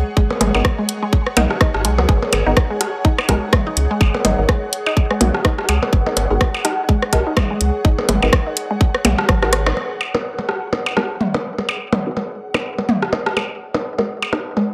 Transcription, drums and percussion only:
0.17 kick loud
0.30 percussion blips medium
0.41 closed hi-hat medium
0.41 mid tom medium
0.41 percussion blips medium
0.55 percussion blips medium
0.65 kick loud
0.65 cross-stick medium
0.89 closed hi-hat loud
1.13 kick loud
1.27 cross-stick medium
1.37 closed hi-hat loud
1.37 mid tom medium
1.37 percussion blips medium
1.50 cross-stick medium
1.61 kick loud
1.61 cross-stick medium
1.74 cross-stick medium
1.85 closed hi-hat medium
1.98 percussion blips medium
2.09 kick loud
2.22 percussion blips medium
2.33 closed hi-hat medium
2.33 percussion blips medium
2.57 kick loud
2.57 cross-stick medium
2.81 cross-stick medium
2.81 closed hi-hat loud
3.05 kick loud
3.18 cross-stick medium
3.18 percussion blips medium
3.29 kick medium
3.29 cross-stick medium
3.29 closed hi-hat medium
3.53 kick loud
3.53 cross-stick medium
3.53 mid tom medium
3.77 closed hi-hat loud
4.01 kick loud
4.01 percussion blips medium
4.15 percussion blips medium
4.25 closed hi-hat medium
4.25 mid tom medium
4.25 percussion blips medium
4.49 kick loud
4.49 cross-stick medium
4.73 closed hi-hat medium
4.86 percussion blips medium
4.97 kick loud
5.11 cross-stick medium
5.21 closed hi-hat medium
5.21 mid tom medium
5.21 percussion blips medium
5.34 cross-stick medium
5.45 kick loud
5.45 cross-stick medium
5.58 cross-stick medium
5.69 closed hi-hat medium
5.69 percussion blips medium
5.83 percussion blips medium
5.93 kick loud
6.06 percussion blips medium
6.17 closed hi-hat medium
6.17 percussion blips medium
6.41 kick loud
6.41 cross-stick medium
6.54 percussion blips medium
6.65 cross-stick medium
6.65 closed hi-hat medium
6.89 kick loud
7.02 cross-stick medium
7.13 kick medium
7.13 cross-stick medium
7.13 closed hi-hat medium
7.37 kick loud
7.37 cross-stick medium
7.37 mid tom medium
7.37 percussion blips medium
7.61 closed hi-hat medium
7.85 kick loud
7.99 percussion blips medium
8.09 closed hi-hat medium
8.09 mid tom medium
8.09 percussion blips medium
8.23 percussion blips medium
8.33 kick loud
8.33 cross-stick loud
8.57 closed hi-hat medium
8.81 kick loud
8.95 cross-stick medium
9.05 closed hi-hat medium
9.05 mid tom medium
9.05 percussion blips medium
9.18 cross-stick medium
9.29 kick loud
9.29 cross-stick medium
9.42 cross-stick medium
9.53 cross-stick medium
9.53 closed hi-hat medium
9.66 cross-stick medium
9.66 percussion blips medium
9.77 percussion blips soft
10.01 percussion blips medium
10.15 percussion blips medium
10.39 percussion blips soft
10.49 cross-stick medium
10.73 percussion blips medium
10.86 percussion blips medium
10.97 cross-stick medium
10.97 percussion blips soft
11.21 mid tom medium
11.34 percussion blips medium
11.58 percussion blips soft
11.69 percussion blips medium
11.93 mid tom medium
11.93 percussion blips medium
12.17 percussion blips soft
12.54 percussion blips medium
12.78 percussion blips soft
12.89 mid tom medium
13.02 cross-stick medium
13.13 percussion blips medium
13.26 cross-stick medium
13.37 percussion blips soft
13.37 percussion blips medium
13.74 percussion blips medium
13.99 percussion blips soft
14.22 percussion blips medium
14.33 cross-stick medium
14.33 percussion blips medium
14.57 percussion blips soft

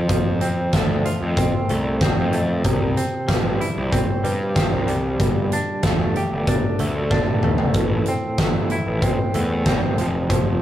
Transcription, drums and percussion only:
0.09 kick medium
0.09 closed hi-hat medium
0.41 closed hi-hat medium
0.73 kick medium
0.73 snare medium
0.73 closed hi-hat medium
1.05 closed hi-hat medium
1.37 kick loud
1.37 closed hi-hat medium
1.69 closed hi-hat soft
2.01 kick loud
2.01 snare medium
2.01 closed hi-hat medium
2.33 closed hi-hat soft
2.64 kick medium
2.64 closed hi-hat medium
2.97 closed hi-hat medium
3.29 kick loud
3.29 snare medium
3.29 closed hi-hat medium
3.61 closed hi-hat medium
3.93 kick medium
3.93 closed hi-hat medium
4.24 closed hi-hat soft
4.56 kick medium
4.56 snare loud
4.56 closed hi-hat medium
4.88 closed hi-hat medium
5.20 kick medium
5.20 closed hi-hat medium
5.52 closed hi-hat medium
5.83 kick medium
5.83 snare medium
5.83 closed hi-hat medium
6.16 closed hi-hat soft
6.47 kick loud
6.47 closed hi-hat medium
6.79 closed hi-hat soft
7.11 kick loud
7.11 snare medium
7.26 high tom medium
7.43 mid tom medium
7.58 floor tom medium
7.74 kick medium
7.74 closed hi-hat medium
8.06 closed hi-hat medium
8.38 kick medium
8.38 snare medium
8.38 closed hi-hat medium
8.70 closed hi-hat soft
9.02 kick loud
9.02 closed hi-hat medium
9.34 closed hi-hat soft
9.66 kick loud
9.66 snare medium
9.66 closed hi-hat medium
9.98 closed hi-hat medium
10.30 kick medium
10.30 closed hi-hat medium

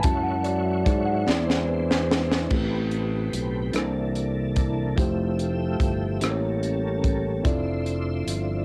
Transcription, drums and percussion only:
0.03 kick medium
0.03 closed hi-hat medium
0.44 closed hi-hat soft
0.86 kick medium
0.86 closed hi-hat medium
1.30 snare medium
1.50 snare medium
1.91 snare medium
2.11 snare medium
2.31 snare medium
2.50 kick medium
2.50 crash medium
2.91 closed hi-hat soft
3.33 closed hi-hat medium
3.73 cross-stick medium
3.73 closed hi-hat medium
4.15 closed hi-hat soft
4.56 kick medium
4.56 closed hi-hat medium
4.98 kick medium
4.98 closed hi-hat medium
5.39 closed hi-hat soft
5.80 kick medium
5.80 closed hi-hat medium
6.21 cross-stick medium
6.21 closed hi-hat medium
6.63 closed hi-hat soft
7.04 kick medium
7.04 closed hi-hat medium
7.45 kick medium
7.45 closed hi-hat medium
7.86 closed hi-hat soft
8.28 closed hi-hat medium

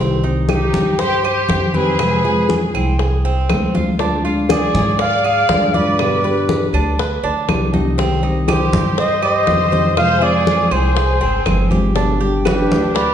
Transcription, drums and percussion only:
0.24 high conga soft
0.49 high bongo medium
0.49 high conga medium
0.49 claves medium
0.74 high conga loud
0.99 high bongo medium
0.99 high conga soft
1.24 high conga soft
1.24 claves medium
1.49 high bongo medium
1.49 low bongo medium
1.49 high conga medium
1.74 high conga medium
1.99 high bongo medium
1.99 high conga soft
1.99 claves medium
2.24 high bongo soft
2.24 high conga soft
2.49 high bongo medium
2.49 high conga medium
2.75 high bongo soft
2.75 high conga soft
2.75 claves medium
2.99 high bongo medium
2.99 high conga soft
3.25 high bongo soft
3.25 high conga soft
3.50 high bongo medium
3.50 low bongo medium
3.50 high conga medium
3.50 claves medium
3.75 high conga medium
3.99 high bongo medium
3.99 high conga soft
4.26 high conga soft
4.49 high bongo medium
4.49 high conga loud
4.49 claves medium
4.75 high conga medium
4.99 high bongo medium
4.99 high conga soft
5.24 high conga soft
5.24 claves medium
5.49 high bongo medium
5.49 low bongo medium
5.49 high conga medium
5.74 high conga medium
5.99 high bongo medium
5.99 high conga soft
5.99 claves medium
6.24 high bongo soft
6.24 high conga soft
6.49 high bongo medium
6.49 high conga medium
6.74 high bongo soft
6.74 high conga soft
6.74 claves medium
6.99 high bongo medium
6.99 high conga soft
7.24 high bongo soft
7.24 high conga soft
7.49 high bongo medium
7.49 low bongo medium
7.49 high conga medium
7.49 claves medium
7.74 high conga medium
7.99 high bongo medium
7.99 high conga soft
8.23 high conga soft
8.48 high bongo medium
8.48 high conga loud
8.48 claves medium
8.73 high conga loud
8.98 high bongo medium
8.98 high conga soft
9.23 high conga soft
9.23 claves medium
9.47 high bongo medium
9.47 low bongo medium
9.47 high conga medium
9.73 high conga medium
9.97 high bongo medium
9.97 high conga soft
9.97 claves medium
10.22 high bongo soft
10.22 high conga soft
10.47 high bongo medium
10.47 high conga medium
10.71 high bongo soft
10.71 claves medium
10.97 high bongo medium
10.97 high conga soft
11.22 high bongo soft
11.22 high conga soft
11.46 high bongo medium
11.46 low bongo medium
11.46 high conga medium
11.46 claves medium
11.72 high conga medium
11.96 high bongo medium
11.96 high conga soft
12.22 high conga soft
12.45 high bongo medium
12.45 high conga medium
12.45 claves medium
12.72 high conga medium
12.96 high bongo medium
12.96 high conga soft

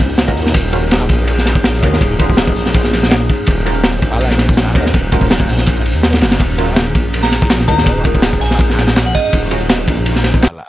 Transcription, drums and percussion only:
0.10 open hi-hat medium
0.18 snare loud
0.18 ride medium
0.28 kick medium
0.37 open hi-hat medium
0.46 snare soft
0.54 kick loud
0.54 ride medium
0.73 ride medium
0.91 snare loud
0.91 ride medium
1.09 kick medium
1.09 ride medium
1.27 ride medium
1.38 snare soft
1.46 snare soft
1.46 ride medium
1.55 kick loud
1.64 snare loud
1.64 ride medium
1.74 snare soft
1.83 kick medium
1.83 ride medium
1.93 snare medium
2.01 kick loud
2.01 ride medium
2.19 kick medium
2.19 ride medium
2.30 kick medium
2.37 snare loud
2.37 ride medium
2.48 kick loud
2.56 open hi-hat medium
2.66 snare soft
2.74 kick loud
2.74 ride medium
2.84 snare soft
2.93 snare soft
2.93 ride medium
3.03 snare medium
3.11 snare loud
3.11 ride medium
3.29 kick medium
3.29 ride medium
3.47 kick loud
3.47 ride medium
3.66 ride medium
3.84 snare loud
3.84 ride loud
4.02 kick loud
4.02 ride medium
4.20 ride medium
4.31 snare soft
4.38 snare soft
4.38 ride medium
4.49 kick loud
4.57 snare loud
4.57 ride medium
4.67 snare soft
4.75 kick loud
4.75 ride medium
4.86 snare medium
4.94 kick loud
4.94 ride medium
5.12 kick medium
5.12 ride medium
5.21 kick loud
5.31 snare loud
5.31 ride medium
5.40 kick loud
5.49 open hi-hat medium
5.58 snare soft
5.66 kick medium
5.66 ride medium
5.86 ride medium
6.03 snare loud
6.03 ride medium
6.13 snare loud
6.13 ride medium
6.21 snare loud
6.21 ride medium
6.32 snare loud
6.32 ride medium
6.40 kick loud
6.40 closed hi-hat medium
6.40 ride medium
6.50 snare soft
6.58 closed hi-hat medium
6.58 ride medium
6.76 snare loud
6.76 closed hi-hat medium
6.76 ride medium
6.95 kick loud
6.95 closed hi-hat medium
6.95 ride medium
7.13 closed hi-hat medium
7.13 ride medium
7.23 snare soft
7.31 snare soft
7.31 closed hi-hat medium
7.31 ride medium
7.41 kick loud
7.41 closed hi-hat soft
7.50 snare loud
7.50 closed hi-hat medium
7.50 ride medium
7.60 snare medium
7.68 kick medium
7.68 closed hi-hat medium
7.68 ride medium
7.78 snare soft
7.78 snare medium
7.86 kick loud
7.86 closed hi-hat medium
7.86 ride medium
8.05 kick medium
8.05 closed hi-hat medium
8.05 ride medium
8.15 kick loud
8.15 closed hi-hat soft
8.22 snare loud
8.22 closed hi-hat medium
8.22 ride medium
8.33 kick loud
8.33 closed hi-hat soft
8.41 snare medium
8.41 closed hi-hat medium
8.41 open hi-hat medium
8.51 snare medium
8.59 kick loud
8.59 closed hi-hat medium
8.59 ride medium
8.69 snare soft
8.78 snare soft
8.78 closed hi-hat medium
8.78 ride medium
8.87 snare medium
8.96 snare loud
8.96 closed hi-hat medium
8.96 ride medium
9.14 kick medium
9.14 closed hi-hat medium
9.14 ride medium
9.33 kick loud
9.33 closed hi-hat medium
9.33 ride medium
9.43 snare soft
9.51 closed hi-hat medium
9.51 ride medium
9.69 snare loud
9.69 closed hi-hat medium
9.69 ride medium
9.88 kick loud
9.88 closed hi-hat medium
9.88 ride medium
10.06 closed hi-hat medium
10.06 ride medium
10.16 snare soft
10.24 snare medium
10.24 closed hi-hat medium
10.24 ride medium
10.34 kick loud
10.34 closed hi-hat soft
10.42 snare loud
10.42 closed hi-hat medium
10.42 ride medium

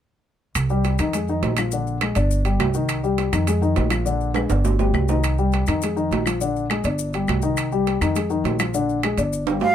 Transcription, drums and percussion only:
0.55 high timbale medium
0.55 claves medium
0.55 maracas medium
0.69 maracas soft
0.84 high timbale medium
0.84 low timbale medium
0.84 maracas soft
0.98 high timbale medium
0.98 claves soft
0.98 maracas medium
1.13 high timbale medium
1.13 maracas medium
1.28 maracas soft
1.43 high timbale medium
1.43 low timbale medium
1.43 maracas soft
1.57 high timbale medium
1.57 claves medium
1.57 maracas medium
1.72 maracas medium
1.87 maracas soft
2.01 high timbale medium
2.01 low timbale medium
2.01 claves medium
2.01 maracas soft
2.15 high timbale medium
2.15 maracas medium
2.31 maracas medium
2.45 high timbale medium
2.45 maracas soft
2.60 high timbale medium
2.60 low timbale medium
2.60 claves medium
2.60 maracas soft
2.74 maracas medium
2.89 high timbale medium
2.89 claves medium
2.89 maracas medium
3.04 maracas soft
3.18 high timbale medium
3.18 low timbale medium
3.18 maracas soft
3.33 high timbale medium
3.33 claves medium
3.33 maracas medium
3.47 high timbale medium
3.47 maracas medium
3.63 maracas soft
3.76 high timbale medium
3.76 low timbale medium
3.76 maracas soft
3.90 high timbale medium
3.90 claves medium
3.90 maracas medium
4.06 maracas medium
4.21 maracas soft
4.34 high timbale medium
4.34 claves medium
4.34 maracas soft
4.50 high timbale medium
4.50 maracas medium
4.65 low timbale medium
4.65 maracas medium
4.79 low timbale medium
4.79 maracas soft
4.94 low timbale medium
4.94 claves medium
4.94 maracas soft
5.08 low timbale medium
5.08 maracas medium
5.24 high timbale medium
5.24 claves medium
5.24 maracas medium
5.38 maracas soft
5.52 high timbale medium
5.52 low timbale medium
5.52 maracas soft
5.66 high timbale medium
5.66 claves soft
5.66 maracas medium
5.82 high timbale medium
5.82 maracas medium
5.97 maracas soft
6.11 high timbale medium
6.11 low timbale medium
6.11 maracas soft
6.26 high timbale medium
6.26 claves medium
6.26 maracas medium
6.41 maracas medium
6.56 maracas soft
6.70 high timbale medium
6.70 low timbale medium
6.70 claves medium
6.70 maracas soft
6.84 high timbale medium
6.84 maracas medium
6.99 maracas medium
7.13 high timbale medium
7.13 maracas soft
7.27 high timbale medium
7.27 low timbale medium
7.27 claves medium
7.27 maracas soft
7.42 maracas medium
7.57 high timbale medium
7.57 claves medium
7.57 maracas medium
7.72 maracas soft
7.87 high timbale medium
7.87 low timbale medium
7.87 maracas soft
8.01 high timbale medium
8.01 claves medium
8.01 maracas medium
8.16 high timbale medium
8.16 maracas medium
8.30 maracas soft
8.45 high timbale medium
8.45 low timbale medium
8.45 maracas soft
8.59 high timbale medium
8.59 claves medium
8.59 maracas medium
8.74 maracas medium
8.89 maracas soft
9.03 high timbale medium
9.03 low timbale medium
9.03 claves medium
9.03 maracas soft
9.18 high timbale medium
9.18 maracas medium
9.33 maracas medium
9.47 high timbale medium
9.47 maracas soft
9.61 low timbale medium

